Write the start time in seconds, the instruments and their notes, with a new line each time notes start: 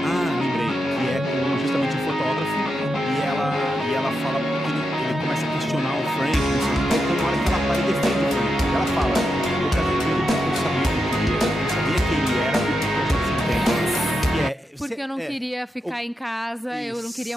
Already playing: distorted electric guitar F#2 C#3 F#4, lead electric guitar F4 F5
0.00 distorted electric guitar F#3 A#3 C#4
0.40 distorted electric guitar F#3 A#3 C#4 F#4, lead electric guitar D#4 D#5
0.54 muted distorted electric guitar stroke
0.67 distorted electric guitar F#2 C#3 F#3 A#3 C#4 F#4, lead electric guitar C#4 C#5
0.81 distorted electric guitar F#3 A#3 C#4 F#4
0.95 distorted electric guitar F#3 A#3 C#4 F#4, lead electric guitar C#4 C#5
1.11 muted distorted electric guitar stroke
1.24 distorted electric guitar F#2 C#3 F#3 A#3 C#4 F#4
1.52 distorted electric guitar F#3 A#3 C#4 F#4, lead electric guitar C#4 C#5
1.67 distorted electric guitar F#3 A#3 C#4 F#4
1.81 distorted electric guitar G#2 D#3 G#3 C4 D#4, lead electric guitar C4 C5
2.10 lead electric guitar D#4 D#5
2.22 distorted electric guitar G#3 C4 D#4
2.38 lead electric guitar D#4 D#5
2.65 distorted electric guitar D#3 G#3 C4 D#4, lead electric guitar C#4 C#5
2.81 muted distorted electric guitar stroke
2.94 distorted electric guitar G#2 D#3 G#3 C4 D#4, lead electric guitar C4 C5
3.08 distorted electric guitar G#3 C4 D#4
3.23 distorted electric guitar D#3 G#3 C4 D#4
3.38 muted distorted electric guitar stroke
3.51 distorted electric guitar G#2 D#3 G#3 C4 D#4
3.79 distorted electric guitar D#3 G#3 C4 D#4, lead electric guitar D#4 D#5
3.94 distorted electric guitar G#3 C4 D#4
4.08 distorted electric guitar D#2 A#2 D#3 F#3 A#3 D#4, lead electric guitar C#4 C#5
4.49 distorted electric guitar D#3 F#3 A#3 D#4
4.65 lead electric guitar C#4 C#5
4.92 distorted electric guitar D#3 F#3 A#3 D#4, lead electric guitar D#4 D#5
5.07 muted distorted electric guitar stroke
5.19 distorted electric guitar D#2 A#2 D#3 F#3 A#3 D#4
5.35 distorted electric guitar D#3 F#3 A#3 D#4
5.48 distorted electric guitar D#3 F#3 A#3 D#4
5.63 muted distorted electric guitar stroke
5.77 distorted electric guitar D#2 A#2 D#3 F#3 A#3 D#4
6.05 distorted electric guitar D#3 F#3 A#3 D#4, lead electric guitar D#4 D#5
6.19 distorted electric guitar F#3 A#3 D#4
6.23 distorted electric guitar D#3
6.33 fingered electric bass C#2, distorted electric guitar C#3 G#3 C#4 F4 G#4, lead electric guitar C#4 C#5, kick, crash
6.61 fingered electric bass C#2, distorted electric guitar G#3 C#4 F4 G#4, lead electric guitar F4 F5, ride
6.76 distorted electric guitar C#4 F4 G#4, kick
6.89 fingered electric bass C#2, distorted electric guitar C#3 G#3 C#4 F4 G#4, snare, ride
7.04 distorted electric guitar C#4 F4 G#4
7.18 fingered electric bass C#2, distorted electric guitar G#3 C#4 F4 G#4, lead electric guitar D#4 D#5, ride
7.32 distorted electric guitar C#4 F4 G#4, muted distorted electric guitar stroke, snare
7.46 fingered electric bass C#2, distorted electric guitar C#3 G#3 C#4 F4 G#4, lead electric guitar C#4 C#5, kick, ride
7.60 distorted electric guitar C#4 F4 G#4
7.74 distorted electric guitar G#3 C#4 F4 G#4, ride
7.89 distorted electric guitar C#4 F4 G#4, muted distorted electric guitar stroke
8.03 fingered electric bass C#2, distorted electric guitar C#3 G#3 C#4 F4 G#4, snare, ride
8.31 fingered electric bass C#2, distorted electric guitar G#3 C#4 F4 G#4, lead electric guitar D#4 D#5, ride
8.45 distorted electric guitar C#4 F4 G#4
8.59 fingered electric bass F#1, distorted electric guitar F#2 C#3 F#3 A#3 C#4 F#4, kick, ride
8.87 fingered electric bass F#1, distorted electric guitar F#3 A#3 C#4 F#4, lead electric guitar C#4 C#5, ride
9.02 distorted electric guitar F#3 A#3 C#4 F#4, kick
9.15 fingered electric bass F#1, distorted electric guitar F#2 C#3 F#3 A#3 C#4 F#4, lead electric guitar D#4 D#5, snare, ride
9.29 distorted electric guitar F#3 A#3 C#4 F#4
9.43 fingered electric bass F#1, distorted electric guitar F#3 A#3 C#4 F#4, lead electric guitar F4 F5, ride
9.58 distorted electric guitar F#3 A#3 C#4 F#4, muted distorted electric guitar stroke
9.71 fingered electric bass F#1, distorted electric guitar F#2 C#3 F#3 A#3 C#4 F#4, lead electric guitar F#4 F#5, kick, ride
9.86 distorted electric guitar F#3 A#3 C#4 F#4
9.99 fingered electric bass D#1, distorted electric guitar F#3 A#3 C#4 F#4, ride
10.14 distorted electric guitar F#3 A#3 C#4 F#4, muted distorted electric guitar stroke
10.28 fingered electric bass F#1, distorted electric guitar F#2 C#3 F#3 A#3 C#4 F#4, snare, ride
10.56 fingered electric bass F#1, distorted electric guitar F#3 A#3 C#4 F#4, lead electric guitar F4 F5, ride
10.70 distorted electric guitar F#3 A#3 C#4 F#4
10.85 fingered electric bass G#1, distorted electric guitar G#2 D#3 G#3 C4 D#4, lead electric guitar D#4 D#5, kick, ride
11.12 fingered electric bass G#1, distorted electric guitar D#3 G#3 C4 D#4, lead electric guitar G#4 G#5, ride
11.27 distorted electric guitar G#3 C4 D#4, kick
11.40 fingered electric bass G#1, distorted electric guitar G#2 D#3 G#3 C4 D#4, snare, ride
11.54 distorted electric guitar G#3 C4 D#4
11.69 fingered electric bass G#1, distorted electric guitar D#3 G#3 C4, lead electric guitar F4 F5, ride
11.73 distorted electric guitar D#4
11.82 distorted electric guitar G#3 C4 D#4, muted distorted electric guitar stroke, snare
11.98 fingered electric bass G#1, distorted electric guitar G#2 D#3 G#3 C4 D#4, lead electric guitar D#4 D#5, kick, ride
12.11 distorted electric guitar G#3 C4 D#4
12.25 distorted electric guitar D#3 G#3 C4 D#4, lead electric guitar A#4 A#5, ride
12.40 distorted electric guitar G#3 C4 D#4, muted distorted electric guitar stroke
12.54 fingered electric bass G#1, distorted electric guitar G#2 D#3 G#3 C4 D#4, snare, ride
12.82 fingered electric bass G#1, distorted electric guitar D#3 G#3 C4, lead electric guitar D#4 D#5, ride
12.86 distorted electric guitar D#4
12.97 distorted electric guitar G#3 C4 D#4
13.10 fingered electric bass D#1, distorted electric guitar D#2 A#2 D#3 F#3, lead electric guitar C#4 C#5, kick, ride
13.14 distorted electric guitar A#3 D#4
13.38 fingered electric bass D#1, distorted electric guitar D#3 F#3 A#3 D#4, lead electric guitar D#4 D#5, ride
13.52 distorted electric guitar F#3 A#3 D#4, kick
13.56 distorted electric guitar D#3
13.66 fingered electric bass D#1, distorted electric guitar D#2 A#2 D#3 F#3 A#3, lead electric guitar F4 F5, snare, ride
13.70 distorted electric guitar D#4
13.81 distorted electric guitar D#3 F#3 A#3 D#4
13.94 fingered electric bass D#1, distorted electric guitar D#3 F#3 A#3 D#4, lead electric guitar D#4 D#5, ride
14.09 distorted electric guitar D#3 F#3 A#3 D#4, muted distorted electric guitar stroke
14.23 fingered electric bass D#1, distorted electric guitar D#2 A#2 D#3 F#3 A#3 D#4, kick, ride
14.37 distorted electric guitar D#3 F#3 A#3 D#4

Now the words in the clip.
Ah, lembrei, que é com justamente o fotógrafo, e ela e ela fala que ele, ele começa a questionar o Frank, não sei o que tá, e tem uma hora que ela para e defende o Frank. E ela fala: Eu casei com ele porque eu sabia o que eu queria, porque eu sabia quem ele era e porque a gente se entende. Que é, Porque se- eu não é, queria ficar o- em casa, eu não queria